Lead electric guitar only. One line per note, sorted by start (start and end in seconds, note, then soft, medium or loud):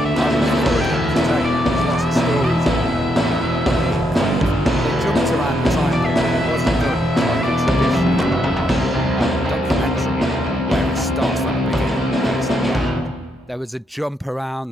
0.05 0.77 E5 loud
0.81 0.92 G5 medium
0.94 1.41 E5 medium
1.45 1.91 D5 medium
1.95 2.41 E5 loud
2.44 3.89 E5 loud
5.93 6.04 D5 loud
6.04 6.77 E5 loud
6.81 6.93 G5 medium
6.93 7.42 E5 medium
7.43 7.92 D5 medium
7.94 8.43 E5 loud
8.45 8.69 E5 loud